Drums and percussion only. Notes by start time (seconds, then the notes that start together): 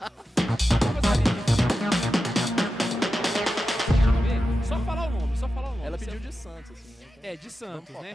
0.37 kick, snare, closed hi-hat
0.48 snare
0.59 closed hi-hat, open hi-hat
0.71 snare, closed hi-hat
0.81 kick, snare, closed hi-hat, mid tom
1.04 snare, closed hi-hat, open hi-hat
1.15 closed hi-hat, mid tom
1.26 kick, snare, closed hi-hat
1.37 snare
1.48 closed hi-hat, mid tom, open hi-hat
1.59 snare, closed hi-hat
1.70 kick, snare, closed hi-hat
1.81 snare
1.92 snare, closed hi-hat, open hi-hat
2.03 closed hi-hat
2.14 kick, snare, closed hi-hat
2.25 snare, closed hi-hat
2.36 snare, open hi-hat
2.47 closed hi-hat
2.58 kick, snare, closed hi-hat, mid tom
2.80 snare, closed hi-hat, open hi-hat
2.91 closed hi-hat, mid tom
3.02 kick, snare, closed hi-hat
3.13 snare
3.24 snare, closed hi-hat, mid tom, open hi-hat
3.35 snare, closed hi-hat
3.46 kick, snare, closed hi-hat, open hi-hat
3.57 snare
3.68 snare, closed hi-hat, open hi-hat
3.79 snare, closed hi-hat
3.90 kick